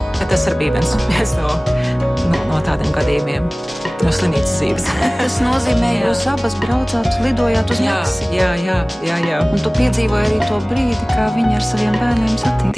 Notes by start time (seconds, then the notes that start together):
Already playing: F#1 B2 D#3 F#3 G#3 B3 F#4 B4 D#5
0.14 mid tom, open hi-hat, shaker
0.31 D#2 B2 C#4 C#5, kick, open hi-hat, shaker
0.49 shaker
0.65 B1 B4
0.82 open hi-hat, shaker
0.99 F#3, open hi-hat, shaker
1.16 cross-stick, shaker
1.32 D#4, kick
1.49 open hi-hat, shaker
1.66 B1 B2 D#5, kick, open hi-hat, shaker
1.84 shaker
2.00 B3 C#5
2.17 F#1, mid tom, open hi-hat, shaker
2.33 F#3, cross-stick, open hi-hat, shaker
2.52 shaker
2.67 kick
2.84 mid tom, open hi-hat, shaker
3.01 B2 B4, kick, open hi-hat, shaker
3.18 shaker
3.35 D#2, kick
3.51 open hi-hat, shaker
3.58 shaker
3.63 shaker
3.68 F#3, open hi-hat, shaker
3.75 shaker
3.80 shaker
3.85 cross-stick
4.00 F#1 D#4 A#4, kick
4.19 open hi-hat, shaker
4.33 F#1 F#3 C#5, kick, open hi-hat, shaker
4.53 shaker
4.69 C#4
4.86 F#2, mid tom, open hi-hat, shaker
4.88 mid tom
4.91 mid tom
4.94 mid tom
4.97 mid tom
4.99 C#4 F5, cross-stick, mid tom, open hi-hat, shaker
5.20 shaker
5.36 A#4, kick
5.53 mid tom, open hi-hat, shaker
5.65 D#5, shaker
5.69 A#1 F#3, kick, open hi-hat, shaker
5.76 shaker
5.87 shaker
6.01 F#1 C#5
6.20 open hi-hat, shaker
6.37 C#4, open hi-hat, shaker
6.55 shaker
6.62 cross-stick
6.71 D#4, kick
6.87 open hi-hat, shaker
7.04 F#1 F#3 F5, kick, open hi-hat, shaker
7.22 shaker
7.38 C#4 D#5
7.54 F#2, mid tom, open hi-hat, shaker
7.71 C#4, cross-stick, open hi-hat, shaker
7.89 shaker
8.06 A#4, kick
8.21 mid tom, open hi-hat, shaker
8.38 F#3 C#5, kick, open hi-hat, shaker
8.57 shaker
8.74 A#1, kick
8.89 open hi-hat, shaker
9.06 C#4, open hi-hat, shaker
9.16 shaker
9.23 cross-stick
9.40 D#2 D#4 D#5, kick
9.57 open hi-hat, shaker
9.74 B1 B2, kick, open hi-hat, shaker
9.92 shaker
10.08 B3
10.25 F#1, mid tom, open hi-hat, shaker
10.40 F#3 F5, cross-stick, open hi-hat, shaker
10.59 shaker
10.76 B4, kick
10.92 mid tom, open hi-hat, shaker
11.09 D#2 B2 F#5, kick, open hi-hat, shaker
11.27 shaker
11.44 B1 F#5
11.60 open hi-hat, shaker
11.77 F#3, open hi-hat, shaker
11.94 cross-stick, shaker
12.11 D#4, kick
12.27 open hi-hat, shaker
12.43 B1 B2 G#5, kick, open hi-hat, shaker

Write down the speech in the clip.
Bet tas arī bija viens, viens no, no, no tādiem gadījumiem. No slimnīcas dzīves. Tas nozīmē, ka jūs abas braucāt, lidojāt uz jā, Meksiku. Jā, jā, jā, jā. Un tu piedzīvoji arī to brīdi, kā viņi ar saviem bērniem satiekās.